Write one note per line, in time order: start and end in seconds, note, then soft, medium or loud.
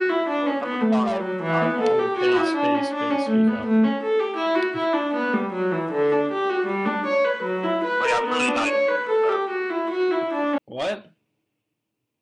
0.09 0.27 E4 medium
0.28 0.45 D4 medium
0.46 0.64 C#4 soft
0.63 0.81 B3 medium
0.81 1.00 A3 medium
1.01 1.20 G3 medium
1.20 1.40 F#3 medium
1.42 1.60 E3 medium
1.62 1.80 B3 medium
1.80 1.98 A4 medium
1.99 2.17 G4 medium
2.17 2.35 F#4 medium
2.37 2.54 E4 medium
2.55 2.72 D4 medium
2.74 2.91 C#4 medium
2.93 3.10 D4 medium
3.10 3.28 C#4 medium
3.29 3.46 A3 medium
3.47 3.64 B3 medium
3.65 3.82 A3 medium
3.84 4.01 C#4 medium
4.03 4.19 A4 medium
4.20 4.37 G4 medium
4.36 4.54 E4 medium
4.55 4.73 F#4 medium
4.75 4.92 E4 medium
4.93 5.11 D4 medium
5.14 5.31 B3 medium
5.33 5.51 G3 medium
5.52 5.70 F#3 medium
5.71 5.90 E3 medium
5.91 6.09 D3 medium
6.12 6.30 D4 medium
6.31 6.48 G4 medium
6.50 6.67 F#4 medium
6.65 6.84 G3 medium
6.86 7.04 D4 medium
7.06 7.24 C#5 medium
7.24 7.44 B4 soft
7.42 7.62 F#3 medium
7.63 7.83 E4 medium
7.83 8.03 B4 soft
8.04 8.25 A#4 soft
8.25 8.45 B3 medium
8.48 8.67 D4 soft
8.67 8.87 C#5 soft
8.88 9.08 B4 soft
9.09 9.28 A4 medium
9.29 9.49 G4 soft
9.49 9.69 F#4 soft
9.70 9.91 E4 soft
9.90 10.11 F#4 medium
10.10 10.32 E4 soft
10.33 10.54 D4 soft
10.53 10.58 C#4 soft